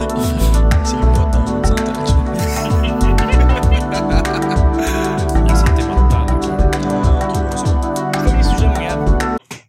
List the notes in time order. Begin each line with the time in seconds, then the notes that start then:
Already playing: D3 A3 B3 D4 E4 F#4 F#5
0.09 A4, closed hi-hat, shaker
0.23 A3, kick, djembe slap, shaker
0.41 A1 B3, shaker
0.54 D4, closed hi-hat, shaker
0.71 D2 D4, finger snap, kick, closed hi-hat, low woodblock, shaker
0.85 A4, djembe slap, shaker
1.02 B1 A3, djembe tone, djembe bass, shaker
1.15 B3, kick, closed hi-hat, djembe tone, shaker
1.33 B1 D4, closed hi-hat, shaker
1.47 F#4, djembe tone, shaker
1.63 F#1 A4, djembe slap, djembe bass, low woodblock, shaker
1.77 A3, finger snap, closed hi-hat, shaker
1.95 B3, closed hi-hat, shaker
2.08 B1 D4, kick, shaker
2.26 F#4, shaker
2.39 A4, kick, closed hi-hat, shaker
2.56 A3, closed hi-hat, djembe slap, low woodblock, shaker
2.70 B3, kick, djembe tone, shaker
2.88 D4, shaker
3.01 F#1 F#4, closed hi-hat, shaker
3.18 A4, finger snap, closed hi-hat, djembe slap, shaker
3.32 B1 A3, djembe bass, shaker
3.49 B3, low woodblock, shaker
3.63 B1 G3 B3 E4, kick, closed hi-hat, shaker
3.80 D4, closed hi-hat, shaker
3.94 E4, djembe tone, shaker
4.11 F#1 F#4, djembe slap, djembe bass, shaker
4.25 G4, finger snap, closed hi-hat, shaker
4.42 B3, closed hi-hat, low woodblock, shaker
4.56 B1 D4, kick, shaker
4.73 E4, shaker
4.86 F#4, closed hi-hat, djembe bass, shaker
5.04 G4, closed hi-hat, shaker
5.18 B3, kick, djembe slap, shaker
5.35 A1 D4, low woodblock, shaker
5.49 E4, closed hi-hat, shaker
5.66 D2 E4, finger snap, kick, closed hi-hat, shaker
5.80 G4, djembe slap, shaker
5.96 B1 B3, djembe tone, djembe bass, shaker
6.11 D4, kick, closed hi-hat, djembe tone, shaker
6.28 B1 E4, closed hi-hat, low woodblock, shaker
6.42 F#4, djembe tone, shaker
6.59 F#1 G4, djembe slap, djembe bass, shaker
6.72 B3, finger snap, closed hi-hat, shaker
6.90 D4, closed hi-hat, shaker
7.03 B1 E4, kick, shaker
7.21 F#4, closed hi-hat, low woodblock, shaker
7.34 G4, kick, closed hi-hat, shaker
7.51 B3, closed hi-hat, djembe slap, shaker
7.65 D4, kick, djembe tone, shaker
7.83 E4, closed hi-hat, shaker
7.96 F#4, closed hi-hat, shaker
8.14 G4, finger snap, closed hi-hat, djembe slap, low woodblock, shaker
8.27 A1 B3, djembe bass, shaker
8.44 F#1 D4, shaker
8.58 B1 D3 A3 B3, kick, closed hi-hat, shaker
8.75 B3, closed hi-hat, low woodblock, shaker
8.89 D4, djembe tone, shaker
9.06 F#1 F#4, djembe slap, djembe bass, shaker
9.20 A4, finger snap, closed hi-hat, shaker